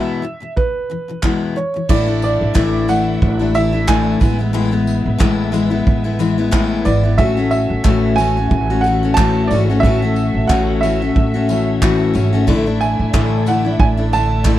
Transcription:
Already playing: steel-string acoustic guitar E2 B2 E3 G#3 B3 E4, upright piano E5
0.22 steel-string acoustic guitar E2 B2 E3
0.40 steel-string acoustic guitar E2 B2 E3
0.56 upright piano B4, kick
0.90 steel-string acoustic guitar E2 B2 E3
1.08 steel-string acoustic guitar E2 B2 E3
1.23 steel-string acoustic guitar E2 B2 E3 G#3 B3 E4, kick, clap
1.56 steel-string acoustic guitar E2 B2 E3, upright piano C#5
1.74 steel-string acoustic guitar E2 B2 E3
1.89 upright bass A1, steel-string acoustic guitar A2 E3 A3 D4 E4, string section A3 E4 D5 E5, upright piano D5, kick, crash
2.06 steel-string acoustic guitar A3 D4 E4
2.22 upright piano D5, tambourine
2.41 upright bass A1
2.54 upright bass A1, steel-string acoustic guitar A2 E3 A3 D4 E4, kick, clap
2.88 steel-string acoustic guitar E3 A3 D4 E4, upright piano F#5, tambourine
3.22 upright bass A1, kick
3.39 steel-string acoustic guitar A3 D4 E4
3.54 steel-string acoustic guitar E3 A3 D4 E4, upright piano E5, tambourine
3.73 steel-string acoustic guitar A3 D4 E4
3.87 steel-string acoustic guitar A2 E3 A3 D4 E4, upright piano G#5, kick, clap
4.20 upright bass A1, steel-string acoustic guitar E3 G#3 B3 E4, string section G#3 B4 E5, kick, tambourine
4.39 steel-string acoustic guitar G#3 B3 E4
4.53 steel-string acoustic guitar A2 E3 G#3 B3 E4
4.71 steel-string acoustic guitar G#3 B3 E4
4.87 tambourine
5.06 upright bass A1
5.18 upright bass A1, steel-string acoustic guitar A2 E3 G#3 B3 E4, kick, clap
5.52 steel-string acoustic guitar E3 G#3 B3 E4, tambourine
5.70 steel-string acoustic guitar G#3 B3 E4
5.87 upright bass A1, kick
6.04 steel-string acoustic guitar G#3 B3 E4
6.19 steel-string acoustic guitar E3 G#3 B3 E4, tambourine
6.38 steel-string acoustic guitar G#3 B3 E4
6.51 steel-string acoustic guitar A2 E3 G#3 B3 E4, kick, clap
6.85 upright bass G#1, steel-string acoustic guitar E3 G#3 B3 E4, upright piano D5, tambourine
7.03 steel-string acoustic guitar G#3 B3 E4
7.18 upright bass A1, steel-string acoustic guitar A2 E3 A3 C#4 F#4, string section A3 F#4 A4 E5, upright piano E5, kick
7.37 steel-string acoustic guitar A3 C#4 F#4
7.51 upright piano E5, tambourine
7.70 upright bass A1
7.85 upright bass A1, steel-string acoustic guitar A2 E3 A3 C#4 F#4, kick, clap
8.16 steel-string acoustic guitar E3 A3, upright piano G#5, tambourine
8.20 steel-string acoustic guitar C#4 F#4
8.37 steel-string acoustic guitar A3 C#4 F#4
8.51 upright bass A1, kick
8.70 steel-string acoustic guitar A3 C#4 F#4
8.81 steel-string acoustic guitar E3, upright piano F#5, tambourine
8.86 steel-string acoustic guitar A3 C#4 F#4
9.03 steel-string acoustic guitar A3 C#4 F#4
9.14 upright piano A5, kick, clap
9.18 steel-string acoustic guitar A2 E3 A3 C#4 F#4
9.47 upright bass G#1, steel-string acoustic guitar E3, upright piano D5, tambourine
9.52 steel-string acoustic guitar A3 C#4 F#4
9.69 steel-string acoustic guitar A3 C#4 F#4
9.80 upright bass A1, upright piano E5, kick
9.84 steel-string acoustic guitar A2 E3 A3 C#4 F#4
10.02 steel-string acoustic guitar A3 C#4 F#4
10.16 tambourine
10.34 upright bass A1
10.47 upright bass A1, steel-string acoustic guitar A2 E3 A3 C#4, upright piano F#5, kick, clap
10.52 steel-string acoustic guitar F#4
10.81 steel-string acoustic guitar E3 A3 C#4, upright piano E5, tambourine
10.85 steel-string acoustic guitar F#4
11.02 steel-string acoustic guitar A3 C#4 F#4
11.16 upright bass A1, kick
11.34 steel-string acoustic guitar A3 C#4 F#4
11.49 steel-string acoustic guitar E3 A3 C#4 F#4, tambourine
11.82 steel-string acoustic guitar A2 E3 A3 C#4 F#4, kick, clap
12.14 upright bass G#1, steel-string acoustic guitar E3 A3 C#4 F#4, tambourine
12.33 steel-string acoustic guitar A3 C#4 F#4
12.47 upright bass A1, steel-string acoustic guitar A2 D3 A3 D4 E4, string section E4 D5, kick
12.66 steel-string acoustic guitar A3 D4 E4
12.81 upright piano G#5, tambourine
12.99 upright bass A1
13.13 upright bass A1, steel-string acoustic guitar A2 D3 A3 D4 E4, kick, clap
13.46 steel-string acoustic guitar D3 A3 D4 E4, upright piano F#5, tambourine
13.64 steel-string acoustic guitar A3 D4 E4
13.80 upright bass A1, upright piano G#5, kick
13.97 steel-string acoustic guitar A3 D4 E4
14.13 steel-string acoustic guitar D3 A3 D4 E4, upright piano A5, tambourine
14.45 steel-string acoustic guitar A2 D3 A3 D4 E4, kick, clap

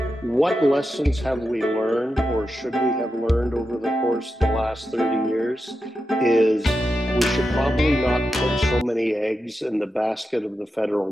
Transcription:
0.05 ukulele F#4 D5
0.34 ukulele F#4 D5
0.48 ukulele F#4 A4 D5 E5
0.76 ukulele F#4 D5
0.90 ukulele F#4 D5
1.06 kick
1.18 ukulele F#4 D5
1.32 ukulele F#4 D5
1.46 ukulele F#4 D5
1.60 ukulele F#4 A4 D5 E5
1.89 ukulele F#4 D5
2.16 ukulele C4 G4 A4 E5, kick
2.30 ukulele C4 G4
2.58 ukulele C4 G4
2.73 ukulele C4 G4 A4 E5
3.00 ukulele C4 G4
3.14 ukulele C4 G4
3.30 kick
3.42 ukulele C4 G4
3.56 ukulele C4 G4
3.70 ukulele C4 G4
3.84 ukulele C4 G4 A4 E5
4.12 ukulele C4 G4
4.40 ukulele C4 G4 A4 E5, kick
4.55 ukulele C4 G4
4.83 ukulele C4 G4
4.98 ukulele C4 G4 A4 E5
5.24 ukulele C4 G4
5.39 ukulele C4 G4
5.67 ukulele C4 G4
5.82 ukulele C4 G4
5.95 ukulele C4 G4
6.09 ukulele C4 G4 A4 E5
6.36 ukulele C4 G4
6.66 analog synth bass B1, clean electric guitar D4, ukulele D4 F#4 B4 D5, kick, crash
7.08 ukulele D4 F#4 D5
7.22 clean electric guitar B3, ukulele D4 F#4 B4 D5, clap
7.50 analog synth bass C2, ukulele D4 F#4 B4 D5
7.64 ukulele D4 F#4 D5
7.79 clean electric guitar D4, kick
7.91 ukulele D4 F#4 D5
8.06 analog synth bass B1, ukulele D4 F#4 B4 D5
8.34 analog synth bass C2, ukulele D4 F#4 B4 D5, clean electric guitar E4, clap
8.48 ukulele D4 F#4 D5
8.62 analog synth bass D2, clean electric guitar D4, ukulele D4 F#4 A4 D5, kick

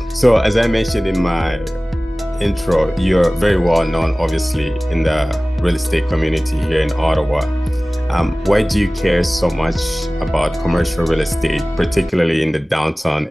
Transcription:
Already playing: analog synth bass E1, string section E3, felt piano E4
0.10 closed hi-hat
0.22 string section B3
0.36 felt piano B4, kick
0.62 felt piano E4, closed hi-hat
0.88 felt piano E5, kick
1.13 felt piano E4, string section F#4, closed hi-hat
1.40 felt piano B4, kick
1.67 closed hi-hat
1.73 string section F#5
1.93 felt piano E4, kick
2.19 felt piano E5, closed hi-hat
2.45 felt piano E4, kick
2.71 felt piano B4, closed hi-hat
2.97 felt piano E4, kick
3.24 closed hi-hat
3.49 felt piano B4, kick
3.76 felt piano E4, closed hi-hat
4.02 analog synth bass B1, felt piano D#5, kick
4.24 felt piano D#4, string section B4
4.29 closed hi-hat
4.54 felt piano B4, kick
4.81 closed hi-hat
5.06 felt piano D#4, kick
5.33 felt piano D#5, closed hi-hat
5.42 string section D#5
5.58 felt piano D#4, kick
5.85 felt piano B4, closed hi-hat
6.11 felt piano D#4, kick
6.37 closed hi-hat
6.63 felt piano B4, kick
6.89 felt piano D#4, closed hi-hat
7.15 felt piano D#5, kick
7.41 felt piano D#4, closed hi-hat
7.67 felt piano B4, kick
7.93 closed hi-hat
8.19 analog synth bass E1, string section E3, felt piano E4, kick
8.45 felt piano E5, closed hi-hat
8.60 string section F#5
8.71 felt piano E4, kick
8.98 felt piano B4, closed hi-hat
9.23 felt piano E4, kick
9.50 closed hi-hat
9.75 felt piano B4, kick
10.02 felt piano E4, closed hi-hat
10.27 felt piano E5, kick
10.54 felt piano E4, closed hi-hat
10.80 felt piano B4, kick
11.06 closed hi-hat
11.32 felt piano E4, kick
11.58 felt piano E5, closed hi-hat
11.84 felt piano E4, kick

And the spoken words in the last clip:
So, as I mentioned in my intro, you're very well known, obviously, in the real estate community here in Ottawa. Um, why do you care so much about commercial real estate, particularly in the downtown